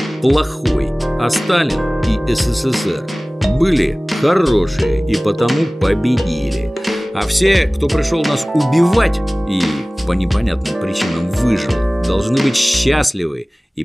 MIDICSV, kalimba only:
0, 0, Header, 1, 2, 480
1, 0, Start_track
1, 0, Key_signature, -3, "major"
1, 0, Tempo, 689655
1, 459, Time_signature, 4, 2, 24, 8
1, 9078, End_track
2, 0, Start_track
2, 0, Title_t, "Kalimba"
2, 0, Program_c, 0, 108
2, 2396, Note_on_c, 0, 75, 99
2, 3079, Note_off_c, 0, 75, 0
2, 3115, Note_on_c, 0, 72, 72
2, 3323, Note_off_c, 0, 72, 0
2, 3357, Note_on_c, 0, 70, 84
2, 3718, Note_off_c, 0, 70, 0
2, 3748, Note_on_c, 0, 70, 70
2, 3818, Note_off_c, 0, 70, 0
2, 4312, Note_on_c, 0, 71, 101
2, 4676, Note_off_c, 0, 71, 0
2, 4709, Note_on_c, 0, 67, 92
2, 4779, Note_off_c, 0, 67, 0
2, 4797, Note_on_c, 0, 69, 72
2, 5158, Note_off_c, 0, 69, 0
2, 5191, Note_on_c, 0, 71, 61
2, 5398, Note_off_c, 0, 71, 0
2, 9078, End_track
0, 0, End_of_file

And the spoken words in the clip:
плохой, а Сталин и СССР были хорошие и потому победили. А все, кто пришел нас убивать и по непонятным причинам выжил, должны быть счастливы и